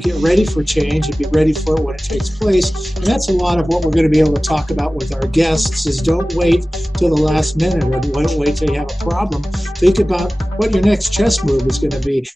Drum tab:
CC |x---------------|----------------|----------------|----------------|
HH |x-oxx-oxx-oxx-ox|x-oxx-oxx-oxx-ox|x-oxx-oxx-oxx-ox|x-oxx-oxx-oxx-ox|
BD |o---o---o-o-o---|o---o-o-o---o---|o---o---o-o-o---|o---o-o-o---o---|

CC |----------------|----------------|----------------|
HH |x-oxx-oxx-oxx-ox|x-oxx-oxx-oxx-ox|x-oxx-oxx-oxx-ox|
BD |o---o---o-o-o---|o---o-o-o---o---|o---o---o-o-o---|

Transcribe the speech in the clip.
get ready for change and be ready for it when it takes place. And that's a lot of what we're going to be able to talk about with our guests. Is don't wait till the last minute or wait, wait till you have a problem. Think about what your next chess move is going to be,